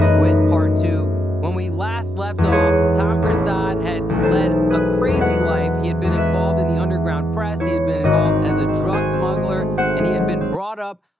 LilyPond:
<<
  \new Staff \with { instrumentName = "Harp" } { \time 3/4 \key e \major \tempo 4 = 71 << { <b' cis'' dis''>2. | <gis' cis''>2 <a' c''>8 <gis' b'>8 | <b' fis''>4 <b' e''>4. <e' cis''>8 | <fis' dis''>4 <bis' gis''>4 <bis' fis''>4 | } \\ { r2. | r2. | r2. | <gis,, gis,>16 bis16 fis'16 bis16 fis'16 bis16 gis16 a16 bis16 gis16 fis16 bis16 | } >> }
  \new Staff \with { instrumentName = "Harp" } { \time 3/4 \key e \major <fis, a b dis'>2. | <e, gis b e'>4 <a,, a cis' e'>4 <b,, a b dis'>4 | <e, gis b e'>4 <e, gis b e'>2~ | <e, gis b e'>2. | }
>>